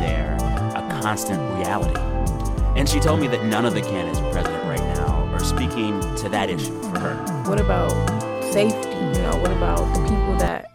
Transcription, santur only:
Already playing: G3 A3 C4
0.08 E4
0.26 C4
0.39 A3
0.57 G3
0.70 E4
0.89 C4
1.02 A3
1.20 G3
1.33 E4
1.51 C4
1.64 A3
1.83 G3
1.96 E4
2.14 C4
2.26 A3
2.45 G3
2.58 B3
2.76 A3
2.89 G3
3.07 F#3
3.20 B3
3.39 A3
3.52 G3
3.70 F#3
3.83 B3
4.01 A3
4.14 G3
4.32 F#3
4.45 B3
4.63 A3
4.76 G3
4.95 F#3
5.08 E4
5.26 D4
5.39 B3
5.57 A3
5.70 E4
5.89 D4
6.02 B3
6.20 A3
6.33 E4
6.51 D4
6.64 E4
6.82 A3
6.95 A4
7.14 B3
7.26 E4
7.45 D4
7.76 C4
7.89 A3
8.08 G3
8.20 E4
8.39 C4
8.51 A3
8.70 G3
8.83 E4
9.01 C4
9.14 A3
9.32 G3
9.45 E4
9.63 C4
9.77 A3
9.95 G3
10.08 E4
10.26 C4
10.39 A3

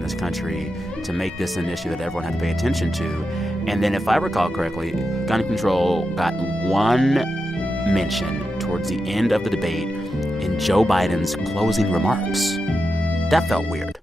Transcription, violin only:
Already playing: B4
0.96 D#5
1.64 E5
1.86 F#5
2.29 E5
2.96 D5
3.18 C5
3.61 B4
4.93 C5
6.23 E5
6.90 F#5
7.12 G5
7.56 E5
8.22 D5
8.42 C5
8.85 B4
10.13 C5
11.39 E5
12.05 F#5
12.25 G5
12.68 E5

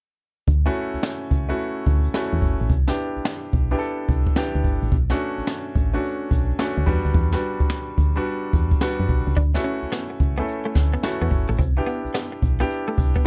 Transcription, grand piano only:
0.66 A3 C#4 E4 F#4
1.49 A3 C#4 E4 F#4
2.14 A3 C#4 E4 F#4
2.87 B3 D4 E4 G4
3.71 B3 D4 E4 G4
3.79 A4
4.36 B3 D4 E4 G4
5.10 A3 C#4 D4 F#4
5.93 A3 C#4 D4 F#4
6.59 A3 C#4 D4 F#4
6.86 G3 B3 D4 F#4
7.33 G3 B3 D4 F#4
8.16 G3 B3 D4 F#4
8.81 G3 B3 D4 F#4
9.54 A3 C#4 E4 F#4
10.38 A3 C#4 E4 A4
11.03 A3 C#4 E4 F#4
11.77 B3 D4 E4 G4
12.60 B3 D4 E4 G4

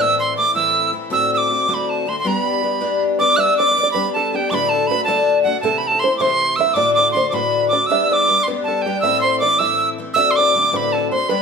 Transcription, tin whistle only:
0.01 E6
0.19 C6
0.37 D6
0.55 E6
1.12 E6
1.34 D6 E6
1.69 D6
1.74 B5
1.89 A5
2.09 C6
2.19 C6
2.27 B5
3.19 D6
3.36 E6 F#6
3.57 D6
3.92 B5
4.13 A5
4.31 A5
4.35 G5
4.50 D6
4.54 B5
4.69 A5
4.87 B5
5.04 A5
5.43 F#5
5.60 A5
5.78 B5
5.87 A5
5.99 C6
6.17 D6
6.21 C6
6.56 E6
6.74 D6
6.94 D6
7.12 C6
7.30 D6
7.34 B5
7.68 D6
7.86 E6
8.04 E6
8.08 E6
8.13 D6
8.43 C6
8.64 A5
8.82 G5
9.01 E6
9.21 C6
9.40 D6
9.59 E6
10.14 E6
10.31 C6
10.36 D6
10.72 D6
10.76 B5
10.92 A5
11.11 C6
11.29 B5

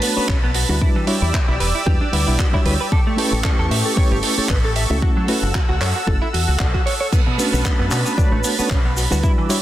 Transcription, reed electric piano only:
Already playing: A3 D4 F#4 B4 C#5
0.16 A3 C#4 D4 F#4 C#5
0.69 G3 D4 E4 F#4 B4
1.07 G3 D4 E4 F#4 C#5
1.86 G3 D4 E4 F#4 B4
2.12 G3 D4 E4 B4 F#5
2.53 G3 D4 E4 F#4 C#5
3.16 A3 C#4 E4 G4 B4
3.96 A3 C#4 E4 G4 B4
4.37 A3 C#4 E4 G4 C#5
4.90 A3 C#4 E4 F#4 A4
5.28 A3 C#4 E4 F#4 B4
6.07 A3 C#4 E4 F#4 A4
7.38 A3 C#4 D4 F#4 B4
8.17 A3 D4 F#4 B4 C#5
8.59 A3 C#4 D4 F#4 C#5
9.11 G3 D4 E4 F#4 B4
9.49 G3 D4 E4 F#4 C#5

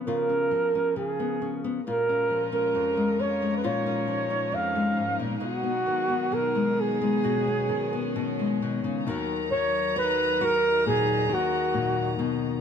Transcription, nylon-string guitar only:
Already playing: F3 B3 C#4
0.07 C#3 F4
0.29 C#4
0.51 F3
0.75 C#4
0.96 C#3
1.20 B3
1.42 C#4
1.64 B3
1.87 A#2 F4
2.09 C#4
2.30 F3
2.52 C#4
2.75 F2
2.97 G#3
3.20 C#4
3.42 G#3
3.64 A#2 F4
3.86 C#4
4.08 F3
4.30 C#4
4.52 F2
4.76 G#3
4.97 G#2
5.19 A#2
5.40 B2 B3
5.63 B3
5.86 D#3
6.10 B3
6.32 B2
6.55 G#3
6.77 B3
7.02 G#3
7.24 B2 F#4
7.47 B3
7.69 D#3
7.93 B3
8.16 B2
8.39 G#3
8.62 B2
8.84 C#3
9.07 D#2 D#3 F#4
9.52 D#3
9.96 F#4
10.41 F#4
10.86 A#2
11.29 D#3
11.74 A#2
12.19 B2

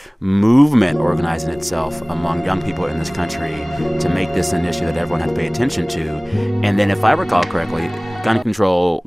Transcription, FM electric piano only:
0.89 D#3 A#3 F4
0.94 F#4 C#5
3.78 D#3 A#3 F4
3.83 F#4 C#5
5.25 D#3 A#3 F4 F#4 A#4
6.32 G#2 G#3 A#3
6.36 F#4 A#4
6.41 B3
7.79 G#5
8.15 F#5
8.35 D#5

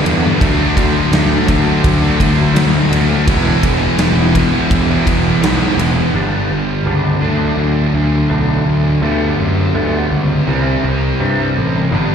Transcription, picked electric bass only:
0.04 E2
0.41 D2
0.76 D2
1.12 D2
1.48 D2
1.84 D2
2.20 D2
2.54 D2
2.91 D2
3.27 E1
3.63 E1
3.98 E1
4.70 E1
5.07 E1
5.41 B1
5.77 E1
6.13 G1
6.51 G1
6.86 C#2
7.22 D2
7.58 D2
7.94 D2
8.30 B1
8.65 D2
9.02 D2
9.40 F#2
9.75 D2
10.11 C#2
10.48 C2
10.84 C2
11.21 G2
11.57 A1
11.92 G1

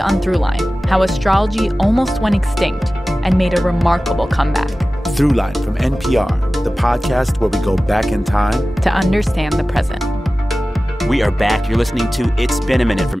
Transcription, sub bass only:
Already playing: G1
0.34 G1
0.72 F1
1.08 G1
1.58 G1
1.96 G1
2.32 G1
2.70 F1
3.07 G1
3.56 G1
3.94 G1
4.31 G1
4.68 F1
5.05 G1
5.55 G1
5.92 G1
6.29 G1
6.67 F1
7.04 G1
7.53 G1
7.91 G1
8.27 G1
8.65 F1
9.02 G1
9.51 G1
9.89 G1
10.26 G1
10.63 F1
11.00 G1
11.50 G1
11.87 G1
12.24 G1
12.62 F1
12.99 G1

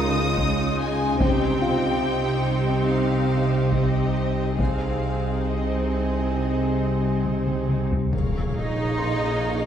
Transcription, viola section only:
Already playing: G#3 D#4
1.21 C4 D#4
4.60 C4 D#4
8.12 G#4 A#4

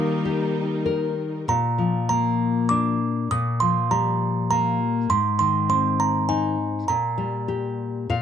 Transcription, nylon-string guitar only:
Already playing: D#3 A#3
0.25 G4
0.86 A#4
1.48 A#2
1.78 F3
2.10 A#3
2.71 D4
3.31 A#2
3.62 F3
3.91 G3
4.51 A#3
5.10 G#2
5.40 D#3
5.69 C4
6.29 D#4
6.89 A#2
7.18 G3
7.48 G4
8.10 A#2 F5

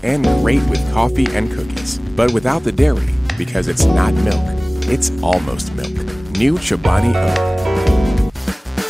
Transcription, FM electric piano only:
0.23 D3 A3 B3 C#4 F#4
3.79 E3 G3 A#3 C#4 E4
3.89 F#4
6.86 F#5
7.15 C#5 E5
7.36 A#4 C#5
7.66 G4 A#4
7.86 D3 G3 A3 B3 F#4

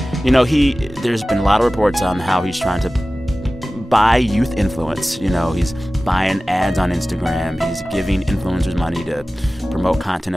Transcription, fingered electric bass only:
Already playing: C#2
0.13 B1
0.29 C#2
1.29 A#1
2.63 B1
2.96 C#2
3.97 A#1
4.79 G#1
5.29 B1
6.63 B1
7.96 A#1
8.29 B1
9.28 A#1

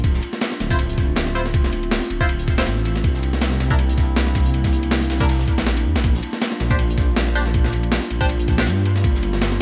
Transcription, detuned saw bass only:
0.04 D1
0.60 D1
0.98 D1
2.10 D1
2.66 A1
3.04 C2
3.60 C2
3.98 C2
5.10 C2
5.58 A#1
5.85 E2
5.95 A#1
6.04 A#1
6.60 A#1
6.98 A#1
8.11 A#1
8.67 G2
9.04 G1

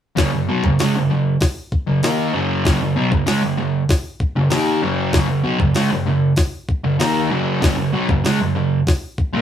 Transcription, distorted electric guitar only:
0.16 F#2 C#3
0.33 F#2 C#3
0.49 B2 F#3
0.65 F#2 C#3
0.80 C#3 G#3
0.95 F#2 C#3
1.10 F#2 C#3
1.87 F#2 C#3
2.03 D#3 A#3 D#4
2.33 F#2 C#3 F#3
2.65 F#2 C#3
2.82 F#2 C#3
2.96 B2 F#3
3.11 F#2 C#3
3.26 C#3 G#3
3.42 F#2 C#3
3.57 F#2 C#3
4.36 F#2 C#3
4.50 D#3 A#3 D#4
4.82 F#2 C#3 F#3
5.13 F#2 C#3
5.28 F#2 C#3
5.44 B2 F#3
5.59 F#2 C#3
5.74 C#3 G#3
5.91 F#2 C#3
6.06 F#2 C#3
6.84 F#2 C#3
6.99 D#3 A#3 D#4
7.30 F#2 C#3 F#3
7.61 F#2 C#3
7.77 F#2 C#3
7.93 B2 F#3
8.10 F#2 C#3
8.25 C#3 G#3
8.41 F#2 C#3
8.56 F#2 C#3
9.33 A#2 F3 A#3

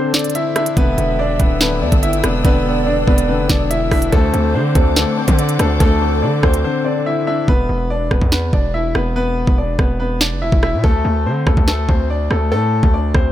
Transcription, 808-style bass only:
0.77 E1
0.98 E1
1.40 D1
1.82 E2
1.92 G1
2.24 E1
2.45 E1
3.08 E1
3.39 F#1
3.50 E1
3.91 E1
4.12 D2
4.33 D2
4.54 D3
4.75 D2
5.28 D3
5.59 D2
5.80 D2
6.22 D3
6.43 D2
7.48 E1
7.69 E1
8.11 D1
8.22 E2
8.53 E1
8.95 E1
9.47 E1
9.79 E1
10.31 F#1
10.42 E1
10.52 E1
10.73 B2
10.84 D2
11.05 D2
11.26 D3
11.47 D2
11.57 D2
11.89 D2
12.31 D2
12.52 A2
12.83 D2
13.14 D2

